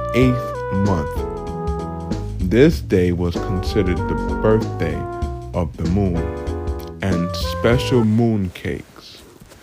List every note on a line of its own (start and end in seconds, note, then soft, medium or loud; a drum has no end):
0.00 0.19 A#1 medium
0.00 0.56 D5 loud
0.12 closed hi-hat soft
0.21 0.82 B1 medium
0.21 0.46 A3 medium
0.21 0.47 D4 medium
0.21 0.47 G4 medium
0.21 0.48 B4 medium
0.21 kick loud
0.21 closed hi-hat medium
0.42 snare soft
0.42 closed hi-hat soft
0.54 1.18 B4 loud
0.54 closed hi-hat medium
0.74 closed hi-hat soft
0.85 1.44 F1 medium
0.85 snare loud
1.06 closed hi-hat soft
1.15 1.63 F#3 medium
1.15 1.63 B3 medium
1.15 1.64 E4 medium
1.15 1.64 G#4 medium
1.15 1.39 A4 medium
1.15 kick medium
1.15 closed hi-hat medium
1.37 2.42 G#4 medium
1.37 closed hi-hat medium
1.47 2.06 E2 loud
1.47 closed hi-hat medium
1.67 kick medium
1.67 closed hi-hat medium
1.78 2.17 F#3 medium
1.78 2.18 B3 medium
1.78 2.18 E4 medium
1.78 2.18 G#4 medium
1.78 closed hi-hat medium
2.00 closed hi-hat soft
2.10 2.69 G#1 medium
2.10 snare loud
2.29 closed hi-hat medium
2.39 kick loud
2.39 closed hi-hat medium
2.62 closed hi-hat soft
2.72 3.21 A1 medium
2.72 kick loud
2.72 closed hi-hat medium
2.92 closed hi-hat soft
3.05 closed hi-hat medium
3.25 muted upright bass stroke soft
3.25 closed hi-hat soft
3.34 3.65 G1 medium
3.34 3.98 G3 medium
3.34 3.97 A3 medium
3.34 3.97 D4 medium
3.34 3.69 F#4 medium
3.34 3.98 B4 medium
3.34 snare loud
3.56 closed hi-hat soft
3.66 3.96 E1 medium
3.66 3.98 G4 medium
3.66 kick medium
3.66 closed hi-hat medium
3.86 kick medium
3.86 closed hi-hat soft
3.96 4.56 F#1 loud
3.96 4.27 A#4 medium
3.96 closed hi-hat medium
4.18 snare soft
4.18 closed hi-hat medium
4.27 5.17 G#3 medium
4.27 5.18 C#4 medium
4.27 5.18 F#4 medium
4.27 5.19 A#4 medium
4.27 4.64 A#4 medium
4.27 kick medium
4.27 closed hi-hat medium
4.51 closed hi-hat soft
4.60 4.90 G#1 medium
4.60 4.92 F#4 medium
4.60 snare loud
4.79 closed hi-hat soft
4.90 5.21 A#1 medium
4.90 5.50 F4 medium
4.90 closed hi-hat medium
5.12 closed hi-hat soft
5.22 5.71 B1 medium
5.22 kick loud
5.22 closed hi-hat medium
5.41 closed hi-hat soft
5.54 closed hi-hat medium
5.74 muted upright bass stroke soft
5.74 closed hi-hat soft
5.84 6.14 C2 medium
5.84 snare loud
6.05 closed hi-hat soft
6.14 6.46 D2 medium
6.14 6.44 B3 medium
6.14 6.45 D4 medium
6.14 6.46 F4 medium
6.14 6.47 G#4 loud
6.14 kick medium
6.14 closed hi-hat medium
6.37 closed hi-hat medium
6.46 7.06 E2 loud
6.46 6.86 B3 medium
6.46 6.86 D4 medium
6.46 6.87 F4 medium
6.46 6.87 G#4 medium
6.46 closed hi-hat medium
6.67 kick medium
6.67 closed hi-hat medium
6.79 closed hi-hat medium
7.00 closed hi-hat soft
7.10 7.69 F2 medium
7.10 7.39 D5 medium
7.10 snare loud
7.29 closed hi-hat medium
7.40 7.75 C5 medium
7.40 kick loud
7.40 closed hi-hat medium
7.63 closed hi-hat soft
7.72 8.04 A1 medium
7.72 8.04 A3 medium
7.72 8.04 D4 medium
7.72 8.04 G4 medium
7.72 7.96 B4 medium
7.72 8.04 B4 medium
7.72 kick loud
7.72 closed hi-hat medium
7.93 8.04 A4 loud
7.93 closed hi-hat soft